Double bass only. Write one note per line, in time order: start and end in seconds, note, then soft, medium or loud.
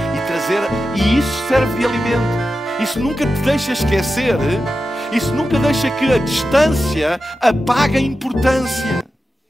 0.69 0.94 E1 soft
0.97 1.22 D2 medium
1.54 1.78 A1 medium
1.84 2.10 G#1 soft
2.10 2.35 A#1 medium
2.95 3.19 F1 soft
3.22 3.47 G1 medium
3.80 4.04 D2 medium
4.09 4.36 G1 soft
4.37 4.61 A1 medium
5.21 5.46 A1 soft
5.51 5.74 A1 medium
6.08 6.32 E1 medium
6.36 6.64 C2 soft
6.65 6.88 D2 medium
7.49 7.73 A1 soft
7.78 8.02 G1 medium
8.34 8.58 D2 medium
8.64 8.89 D#2 soft
8.90 9.01 F2 medium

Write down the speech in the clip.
E trazer. E isso serve de alimento. Isso nunca te deixa esquecer. Isso nunca deixa que a distância apague a importância.